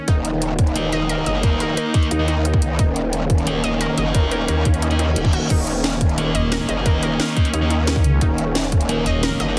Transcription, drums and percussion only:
0.08 kick, closed hi-hat
0.25 closed hi-hat
0.42 closed hi-hat
0.59 kick, closed hi-hat
0.67 closed hi-hat
0.76 closed hi-hat
0.92 closed hi-hat
1.09 closed hi-hat
1.26 closed hi-hat
1.43 kick, closed hi-hat
1.60 closed hi-hat
1.77 closed hi-hat
1.94 kick, closed hi-hat
2.03 closed hi-hat
2.11 closed hi-hat
2.28 closed hi-hat
2.45 closed hi-hat
2.54 kick
2.62 closed hi-hat
2.79 kick, closed hi-hat
2.96 closed hi-hat
3.13 closed hi-hat
3.30 kick, closed hi-hat
3.38 closed hi-hat
3.47 closed hi-hat
3.64 closed hi-hat
3.81 closed hi-hat
3.98 closed hi-hat
4.15 kick, closed hi-hat
4.31 closed hi-hat
4.48 closed hi-hat
4.65 kick, closed hi-hat
4.74 closed hi-hat
4.82 closed hi-hat
4.91 closed hi-hat
4.99 closed hi-hat
5.16 closed hi-hat
5.25 kick
5.33 closed hi-hat
5.50 kick, closed hi-hat, crash
5.67 closed hi-hat
5.84 snare, closed hi-hat
6.01 kick, closed hi-hat
6.09 closed hi-hat
6.18 closed hi-hat
6.35 closed hi-hat
6.52 snare, closed hi-hat
6.69 closed hi-hat
6.86 kick, closed hi-hat
7.03 closed hi-hat
7.20 snare, closed hi-hat
7.37 kick, closed hi-hat
7.45 closed hi-hat
7.54 closed hi-hat
7.70 closed hi-hat
7.87 snare, closed hi-hat
7.96 kick
8.04 closed hi-hat
8.21 kick, closed hi-hat
8.38 closed hi-hat
8.55 snare, closed hi-hat
8.72 kick, closed hi-hat
8.81 closed hi-hat
8.89 closed hi-hat
9.06 closed hi-hat
9.23 snare, closed hi-hat
9.40 closed hi-hat

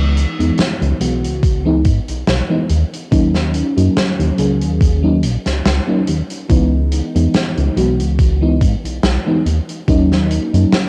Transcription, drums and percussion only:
0.17 closed hi-hat
0.40 closed hi-hat
0.58 snare, closed hi-hat
0.82 closed hi-hat
1.01 closed hi-hat
1.24 closed hi-hat
1.43 kick, closed hi-hat
1.85 kick, closed hi-hat
2.08 closed hi-hat
2.27 snare, closed hi-hat
2.69 closed hi-hat
2.93 closed hi-hat
3.12 kick, closed hi-hat
3.34 snare
3.54 closed hi-hat
3.77 closed hi-hat
3.96 snare, closed hi-hat
4.20 closed hi-hat
4.38 closed hi-hat
4.61 closed hi-hat
4.81 kick, closed hi-hat
5.23 closed hi-hat
5.46 snare, closed hi-hat
5.65 snare, closed hi-hat
6.07 closed hi-hat
6.30 closed hi-hat
6.50 kick, closed hi-hat
6.92 closed hi-hat
7.16 closed hi-hat
7.34 snare, closed hi-hat
7.57 closed hi-hat
7.77 closed hi-hat
8.00 closed hi-hat
8.19 kick, closed hi-hat
8.61 kick, closed hi-hat
8.85 closed hi-hat
9.03 snare, closed hi-hat
9.46 closed hi-hat
9.69 closed hi-hat
9.88 kick, closed hi-hat
10.12 snare
10.31 closed hi-hat
10.54 closed hi-hat
10.72 snare, closed hi-hat

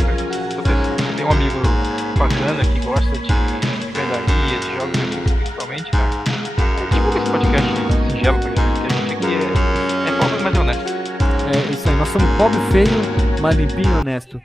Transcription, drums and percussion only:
0.00 closed hi-hat
0.18 closed hi-hat
0.33 closed hi-hat
0.51 closed hi-hat
0.65 kick, closed hi-hat
0.84 closed hi-hat
0.98 snare, closed hi-hat
1.18 closed hi-hat
1.30 kick, closed hi-hat
1.50 closed hi-hat
1.64 kick, closed hi-hat
1.85 closed hi-hat
1.98 closed hi-hat
2.16 kick, closed hi-hat
2.30 snare, closed hi-hat
2.48 closed hi-hat
2.62 kick, closed hi-hat
2.82 closed hi-hat
2.96 kick, closed hi-hat
3.15 closed hi-hat
3.29 kick, closed hi-hat
3.48 closed hi-hat
3.62 snare, closed hi-hat
3.82 closed hi-hat
3.95 closed hi-hat
4.14 closed hi-hat
4.28 kick, closed hi-hat
4.47 snare, closed hi-hat
4.62 closed hi-hat
4.80 closed hi-hat
4.94 snare, closed hi-hat
5.12 closed hi-hat
5.26 kick, closed hi-hat
5.46 closed hi-hat
5.60 closed hi-hat
5.78 closed hi-hat
5.93 kick, closed hi-hat
6.12 closed hi-hat
6.26 snare, closed hi-hat
6.45 closed hi-hat
6.58 kick, closed hi-hat
6.78 closed hi-hat
6.91 kick, closed hi-hat
7.12 closed hi-hat
7.26 closed hi-hat
7.43 kick, closed hi-hat
7.58 snare, closed hi-hat
7.76 closed hi-hat
7.90 kick, closed hi-hat
8.10 closed hi-hat
8.23 kick, closed hi-hat
8.42 closed hi-hat
8.57 kick, closed hi-hat
8.75 closed hi-hat
8.89 snare, closed hi-hat
9.09 closed hi-hat
9.22 closed hi-hat
9.41 closed hi-hat
9.55 kick, closed hi-hat
9.74 snare, closed hi-hat
9.89 closed hi-hat
10.07 closed hi-hat
10.21 snare, closed hi-hat
10.39 closed hi-hat
10.53 kick, closed hi-hat
10.73 closed hi-hat
10.88 closed hi-hat
11.06 closed hi-hat
11.20 kick, closed hi-hat
11.39 closed hi-hat
11.53 snare, closed hi-hat
11.73 closed hi-hat
11.85 kick, closed hi-hat
12.05 closed hi-hat
12.19 kick, closed hi-hat
12.40 closed hi-hat
12.53 closed hi-hat
12.71 kick, closed hi-hat
12.86 snare, closed hi-hat
13.03 closed hi-hat
13.17 kick, closed hi-hat
13.37 closed hi-hat
13.51 kick, closed hi-hat
13.69 closed hi-hat
13.84 kick, closed hi-hat

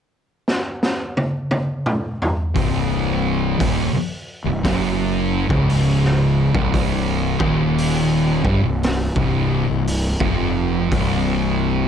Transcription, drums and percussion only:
0.48 snare
0.83 snare
1.17 high tom
1.51 high tom
1.86 mid tom
2.22 floor tom
2.56 kick, open hi-hat
3.60 kick, open hi-hat
4.65 kick, snare, open hi-hat
5.50 kick
5.69 open hi-hat
6.04 snare
6.55 kick
6.74 kick, open hi-hat
7.40 kick
7.78 open hi-hat
8.45 kick
8.83 snare, open hi-hat
9.16 kick
9.87 open hi-hat
10.20 kick
10.92 kick, open hi-hat

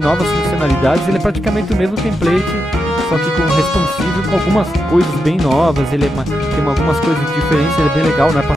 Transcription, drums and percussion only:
0.19 closed hi-hat, high conga
0.33 snare, closed hi-hat, claves
0.44 closed hi-hat, high conga, low conga
0.58 closed hi-hat
0.70 kick, closed hi-hat, claves
0.84 closed hi-hat, low conga
0.95 snare, closed hi-hat, high conga
1.09 snare, claves
1.20 closed hi-hat
1.35 kick, high conga
1.46 open hi-hat, high conga, low conga, claves
1.72 kick, closed hi-hat
1.85 closed hi-hat
1.96 snare, closed hi-hat, high conga, claves
2.11 snare, closed hi-hat
2.22 snare, closed hi-hat, high conga
2.36 snare, claves
2.47 closed hi-hat, low conga
2.73 kick, closed hi-hat, claves
2.87 high conga
2.98 snare, closed hi-hat, high conga
3.12 closed hi-hat, claves
3.24 closed hi-hat
3.36 kick, high conga
3.48 open hi-hat, high conga, low conga, claves
3.74 kick, closed hi-hat
3.98 snare, closed hi-hat, high conga, claves
4.12 snare, high conga
4.24 closed hi-hat, high conga
4.38 snare, closed hi-hat, claves
4.50 closed hi-hat, low conga
4.64 closed hi-hat
4.74 kick, closed hi-hat, claves
4.89 closed hi-hat, high conga
5.01 snare, closed hi-hat, high conga
5.13 snare, claves
5.25 closed hi-hat
5.39 kick, snare
5.50 open hi-hat, high conga, low conga, claves
5.76 kick, closed hi-hat
5.90 closed hi-hat
6.01 kick, snare, closed hi-hat, high conga, claves
6.15 snare, closed hi-hat, high conga
6.26 closed hi-hat, high conga
6.40 snare, claves
6.51 kick, snare, closed hi-hat, high conga, low conga
6.76 kick, closed hi-hat, claves
6.91 low conga
7.02 snare, closed hi-hat, high conga
7.16 closed hi-hat, claves
7.27 closed hi-hat
7.41 kick, high conga
7.52 open hi-hat, high conga, low conga, claves
7.78 kick, closed hi-hat
8.03 snare, closed hi-hat, high conga, claves
8.29 snare, closed hi-hat, high conga
8.42 closed hi-hat, claves

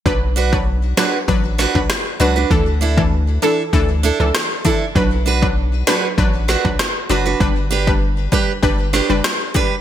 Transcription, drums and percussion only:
0.06 kick
0.53 kick
0.97 cross-stick, snare
1.28 kick
1.59 snare
1.75 kick
1.90 cross-stick, snare
2.51 kick
2.98 kick
3.73 kick
4.35 cross-stick, snare
4.65 kick
4.96 kick
5.43 kick
5.87 cross-stick, snare
6.18 kick
6.49 snare
6.65 kick
6.79 cross-stick, snare
7.41 kick
7.87 kick
8.32 kick
8.63 kick
8.94 snare
9.24 cross-stick, snare
9.55 kick

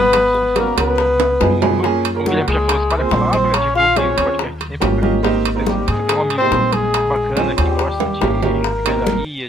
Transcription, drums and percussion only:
0.13 high bongo, high conga, high timbale
0.35 high bongo, high conga
0.56 high bongo, high conga, high timbale
0.77 high conga, high timbale
0.98 high bongo, high conga
1.20 high bongo, high conga, high timbale
1.41 high bongo, low bongo, high conga, low timbale
1.62 high bongo, high conga, low timbale
1.84 high bongo, high conga
2.05 high conga, high timbale
2.26 high bongo, high conga
2.48 high conga, high timbale
2.69 high bongo, high conga, high timbale
2.90 high conga, high timbale
3.11 high bongo, low bongo, high conga
3.33 high conga, high timbale
3.54 high bongo, high conga, high timbale
3.75 high bongo, high conga
3.96 high bongo, high conga, high timbale
4.18 high conga, high timbale
4.39 high bongo, high conga
4.60 high bongo, high conga, high timbale
4.82 high bongo, low bongo, high conga, high timbale, low timbale
5.03 high bongo, high conga
5.24 high bongo, high conga
5.45 high conga, high timbale
5.66 high bongo, high conga
5.88 high conga, high timbale
6.09 high bongo, high conga, high timbale
6.30 high conga, high timbale
6.52 high bongo, low bongo, high conga
6.73 high conga, high timbale
6.94 high bongo, high conga, high timbale
7.15 high bongo, high conga
7.37 high bongo, high conga, high timbale
7.58 high conga, high timbale
7.79 high bongo, high conga
8.00 high bongo, high conga, high timbale
8.22 high bongo, low bongo, low timbale
8.43 high bongo, low conga, low timbale
8.64 high bongo, high conga
8.86 high conga, high timbale
9.06 high bongo, high conga

